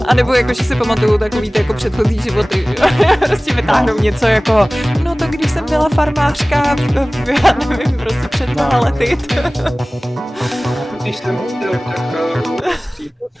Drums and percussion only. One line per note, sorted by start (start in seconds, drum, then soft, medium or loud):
0.00 shaker soft
0.11 kick loud
0.11 closed hi-hat medium
0.11 shaker soft
0.24 shaker soft
0.35 finger snap medium
0.35 open hi-hat loud
0.35 shaker medium
0.48 closed hi-hat soft
0.48 shaker soft
0.59 kick loud
0.59 clap loud
0.59 closed hi-hat medium
0.59 shaker soft
0.73 shaker soft
0.84 open hi-hat loud
0.84 shaker medium
0.97 finger snap medium
0.97 closed hi-hat soft
0.97 shaker soft
1.08 kick loud
1.08 closed hi-hat medium
1.08 shaker soft
1.21 shaker soft
1.32 open hi-hat loud
1.32 shaker medium
1.45 closed hi-hat soft
1.45 shaker soft
1.56 kick loud
1.56 clap loud
1.56 closed hi-hat medium
1.56 shaker soft
1.69 shaker soft
1.80 open hi-hat loud
1.80 shaker medium
1.94 closed hi-hat soft
1.94 shaker soft
2.05 kick loud
2.05 closed hi-hat medium
2.05 shaker soft
2.18 shaker soft
2.29 finger snap medium
2.29 open hi-hat loud
2.29 shaker medium
2.42 closed hi-hat medium
2.42 shaker soft
2.52 kick loud
2.52 clap loud
2.52 closed hi-hat medium
2.52 shaker soft
2.66 shaker soft
2.77 finger snap medium
2.77 open hi-hat loud
2.77 shaker medium
2.90 finger snap medium
2.90 closed hi-hat medium
2.90 shaker soft
3.01 kick loud
3.01 closed hi-hat medium
3.01 shaker soft
3.15 shaker soft
3.26 open hi-hat loud
3.26 shaker medium
3.39 closed hi-hat medium
3.39 shaker soft
3.49 kick loud
3.49 clap loud
3.49 closed hi-hat medium
3.49 shaker soft
3.63 shaker soft
3.74 open hi-hat loud
3.74 shaker medium
3.87 closed hi-hat soft
3.87 shaker soft
3.98 kick loud
3.98 closed hi-hat medium
3.98 shaker soft
4.11 shaker soft
4.22 finger snap medium
4.22 open hi-hat loud
4.22 shaker medium
4.36 closed hi-hat medium
4.36 shaker soft
4.46 kick loud
4.46 clap loud
4.46 closed hi-hat medium
4.46 shaker soft
4.60 shaker soft
4.71 open hi-hat loud
4.71 shaker medium
4.84 finger snap medium
4.84 closed hi-hat medium
4.84 shaker soft
4.95 kick loud
4.95 closed hi-hat medium
4.95 shaker soft
5.08 shaker soft
5.19 open hi-hat loud
5.19 shaker medium
5.32 closed hi-hat medium
5.32 shaker soft
5.43 kick loud
5.43 clap loud
5.43 closed hi-hat medium
5.43 shaker soft
5.57 shaker soft
5.67 open hi-hat loud
5.67 shaker medium
5.81 closed hi-hat soft
5.81 shaker soft
5.92 kick loud
5.92 closed hi-hat medium
5.92 shaker soft
6.05 shaker soft
6.16 finger snap medium
6.16 open hi-hat loud
6.16 shaker medium
6.29 closed hi-hat medium
6.29 shaker soft
6.40 kick loud
6.40 clap loud
6.40 closed hi-hat medium
6.40 shaker soft
6.53 shaker soft
6.64 finger snap medium
6.64 open hi-hat loud
6.64 shaker medium
6.78 finger snap medium
6.78 closed hi-hat medium
6.78 shaker soft
6.89 kick loud
6.89 closed hi-hat medium
6.89 shaker soft
7.02 shaker soft
7.13 open hi-hat loud
7.13 shaker medium
7.26 closed hi-hat medium
7.26 shaker soft
7.36 kick loud
7.36 clap loud
7.36 closed hi-hat medium
7.36 shaker soft
7.50 shaker soft
7.61 open hi-hat loud
7.61 shaker medium
7.74 closed hi-hat medium
7.74 shaker soft
7.85 kick loud
7.85 closed hi-hat medium
7.85 shaker soft
7.98 shaker soft
8.09 finger snap medium
8.09 open hi-hat loud
8.09 shaker medium
8.23 closed hi-hat medium
8.23 shaker soft
8.33 kick loud
8.33 clap loud
8.33 closed hi-hat medium
8.33 shaker soft
8.47 shaker soft
8.58 open hi-hat loud
8.58 shaker medium
8.71 finger snap medium
8.71 closed hi-hat medium
8.71 shaker soft
8.82 kick loud
8.82 closed hi-hat medium
8.82 shaker soft
8.95 shaker soft
9.06 clap soft
9.06 open hi-hat loud
9.06 shaker medium
9.19 closed hi-hat medium
9.19 shaker soft
9.30 kick loud
9.30 clap loud
9.30 closed hi-hat medium
9.30 shaker soft
9.44 shaker soft
9.55 open hi-hat loud
9.55 shaker medium
9.68 closed hi-hat medium
9.68 shaker soft
9.79 crash medium
9.79 shaker soft
9.92 shaker soft
10.03 finger snap medium
10.03 shaker medium
10.16 shaker soft
10.27 shaker soft
10.41 shaker soft
10.52 finger snap medium
10.52 shaker medium
10.65 finger snap medium
10.65 shaker soft
10.76 shaker soft
10.89 shaker soft
11.00 shaker medium
11.13 shaker soft
11.24 shaker soft
11.37 shaker soft
11.48 shaker medium
11.61 shaker soft
11.72 shaker soft
11.86 shaker soft
11.97 finger snap medium
11.97 shaker medium
12.10 shaker soft
12.21 shaker soft
12.34 shaker soft
12.45 finger snap medium
12.45 shaker medium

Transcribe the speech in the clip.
A nebo jako, že si pamatuju takový ty jako předchozí životy, že prostě vytáhnou no. něco jako, no to když jsem byla farmářka, já nevím, prostě před mnoha no. lety. Když jsem viděl v Dachau a